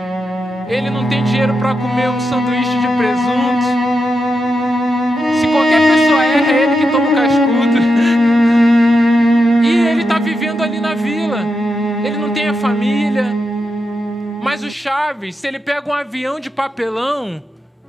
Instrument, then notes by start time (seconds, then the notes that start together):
cello
Already playing: F#3
0.71 B2 G#3
1.86 B3
5.21 D#4
6.34 C#4
6.43 D#4
6.50 C#4
6.57 D#4
6.66 C#4
6.74 D#4
6.83 C#4
6.89 D#4
6.97 C#4
7.05 D#4
7.12 C#4
7.52 A#3
10.08 G#3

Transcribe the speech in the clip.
ele não tem dinheiro para comer um sanduíche de presunto. Se qualquer pessoa erra, é ele que toma o cascudo. E ele está vivendo ali na vila. Ele não tem a família. Mas o Chaves, se ele pega um avião de papelão,